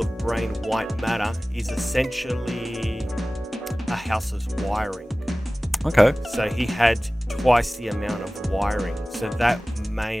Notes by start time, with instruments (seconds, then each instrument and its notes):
Already playing: tine electric piano B3 D4 F#4 A4 C#5
0.02 sub bass B1, kick, closed hi-hat, cabasa
0.19 kick, closed hi-hat
0.26 tine electric piano B3 D4 F#4, cabasa
0.30 tine electric piano A4 C#5
0.37 snare, closed hi-hat, cabasa
0.55 sub bass B1, closed hi-hat
0.63 synth pluck E5, cabasa
0.72 synth pluck E5, snare, closed hi-hat, cabasa
0.79 tine electric piano B3 D4 F#4 A4 C#5
0.90 kick, closed hi-hat
0.99 snare
1.07 snare, closed hi-hat, cabasa
1.25 sub bass E2, snare, open hi-hat
1.34 cabasa
1.42 sub bass B1, closed hi-hat, cabasa
1.60 closed hi-hat
1.66 tine electric piano B3 D4 F#4, synth pluck D5, cabasa
1.70 tine electric piano A4 D5
1.77 snare, closed hi-hat, cabasa
1.95 sub bass B1, closed hi-hat
2.04 synth pluck B4, cabasa
2.13 closed hi-hat, cabasa
2.28 tine electric piano B3 D4 F#4 A4 C#5, kick, closed hi-hat
2.48 snare, closed hi-hat, cabasa
2.55 tine electric piano B3 D4 F#4 A4 C#5
2.65 snare, open hi-hat
2.73 tine electric piano B3 D4 F#4 A4 C#5, cabasa
2.83 sub bass B1, kick, closed hi-hat, cabasa
3.00 kick, closed hi-hat
3.06 tine electric piano B3 D4 F#4, cabasa
3.11 tine electric piano A4 C#5
3.18 snare, closed hi-hat, cabasa
3.35 sub bass B1, closed hi-hat
3.44 cabasa
3.53 snare, closed hi-hat, cabasa
3.60 tine electric piano B3 D4 F#4 A4 C#5
3.70 kick, closed hi-hat
3.79 snare
3.88 snare, closed hi-hat, cabasa
4.05 sub bass E2, snare, open hi-hat
4.14 cabasa
4.23 sub bass B1, closed hi-hat, cabasa
4.40 closed hi-hat
4.47 tine electric piano B3 D4 F#4, cabasa
4.51 tine electric piano A4 C#5
4.58 snare, closed hi-hat, cabasa
4.67 closed hi-hat
4.75 sub bass B1, closed hi-hat
4.85 cabasa
4.93 closed hi-hat, cabasa
5.11 kick, closed hi-hat
5.18 tine electric piano B3 D4 F#4 A4 D5
5.28 sub bass D2, snare, closed hi-hat, cabasa
5.37 sub bass B1
5.46 sub bass F#1, snare, open hi-hat
5.55 cabasa
5.63 sub bass A1, kick, closed hi-hat, cabasa
5.81 kick, closed hi-hat
5.87 tine electric piano B3 E4 G#4, cabasa
5.91 tine electric piano A4 C#5
5.99 snare, closed hi-hat, cabasa
6.16 sub bass A1, closed hi-hat
6.25 synth pluck E5, cabasa
6.33 synth pluck E5, snare, closed hi-hat, cabasa
6.41 tine electric piano B3 E4 G#4 A4 C#5
6.51 kick, closed hi-hat
6.60 snare
6.69 snare, closed hi-hat, cabasa
6.86 sub bass C#2, snare, open hi-hat
6.95 cabasa
7.04 sub bass A1, closed hi-hat, cabasa
7.21 closed hi-hat
7.27 tine electric piano B3 E4 G#4, synth pluck C#5, cabasa
7.32 tine electric piano A4 C#5
7.39 snare, closed hi-hat, cabasa
7.56 sub bass A1, closed hi-hat
7.65 cabasa
7.74 closed hi-hat, cabasa
7.90 tine electric piano B3 E4 G#4 A4 C#5, kick, closed hi-hat
8.09 snare, closed hi-hat, cabasa
8.17 tine electric piano B3 E4 G#4 A4 C#5
8.27 snare, open hi-hat
8.34 tine electric piano B3 E4 G#4 A4 C#5, cabasa
8.44 sub bass A1, kick, closed hi-hat, cabasa
8.62 kick, closed hi-hat
8.68 tine electric piano B3 E4 G#4, cabasa
8.72 tine electric piano A4 C#5
8.79 snare, closed hi-hat, cabasa
8.96 sub bass A1, closed hi-hat
9.06 cabasa
9.14 snare, closed hi-hat, cabasa
9.22 tine electric piano B3 E4 G#4 A4 C#5
9.32 kick, closed hi-hat
9.41 snare
9.49 snare, closed hi-hat, cabasa
9.67 sub bass C#2, snare, open hi-hat
9.76 cabasa
9.84 sub bass A1, closed hi-hat, cabasa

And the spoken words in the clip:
of brain white matter is essentially a house's wiring. okay. So he had twice the amount of wiring. So that may